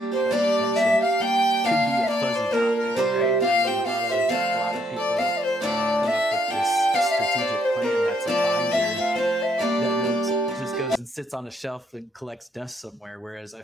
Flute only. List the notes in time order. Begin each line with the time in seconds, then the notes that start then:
0.13 C5
0.33 D5
0.76 E5
1.01 F5
1.22 G5
1.66 F5
1.91 F5
2.04 E5
2.08 D5
2.52 A#4
2.76 A#4
2.95 C5
3.22 E5
3.41 F5
3.66 G5
3.85 F5
4.10 E5
4.29 F5
4.99 D5
5.19 F5
5.37 D5
5.44 C5
5.64 D5
6.08 E5
6.34 F5
6.51 G5
6.95 F5
7.10 E5
7.19 F5
7.40 D5
7.65 C5
7.76 C5
7.84 A#4
8.10 C5
8.27 D5
8.73 E5
8.99 F5
9.18 C5
9.43 E5
9.62 D5
10.90 E5